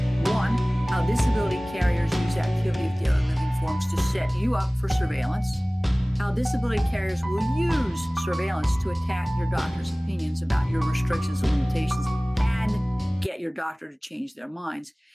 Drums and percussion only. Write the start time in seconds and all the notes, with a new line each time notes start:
0.26 snare, clap, ride
0.58 clap, ride
0.88 ride
1.19 kick, clap, ride
1.51 ride
1.81 kick, ride
1.97 clap
2.12 snare, clap, ride
2.28 clap
2.43 clap, ride
2.74 ride
3.05 kick, crash
3.36 closed hi-hat
3.67 closed hi-hat
3.98 kick, snare, closed hi-hat
4.29 closed hi-hat
4.60 closed hi-hat
4.91 kick, closed hi-hat
5.22 closed hi-hat
5.53 closed hi-hat
5.84 kick, snare, closed hi-hat
6.15 closed hi-hat
6.46 closed hi-hat
6.77 kick, closed hi-hat
7.09 closed hi-hat
7.40 closed hi-hat
7.71 kick, snare, closed hi-hat
8.02 closed hi-hat
8.33 closed hi-hat
8.64 kick, closed hi-hat
8.95 closed hi-hat
9.26 closed hi-hat
9.57 snare, closed hi-hat
9.88 closed hi-hat
10.19 closed hi-hat
10.50 kick, closed hi-hat
10.81 closed hi-hat
11.13 closed hi-hat
11.44 kick, snare, closed hi-hat
11.75 closed hi-hat
12.06 closed hi-hat
12.37 kick, closed hi-hat
12.68 closed hi-hat
12.99 closed hi-hat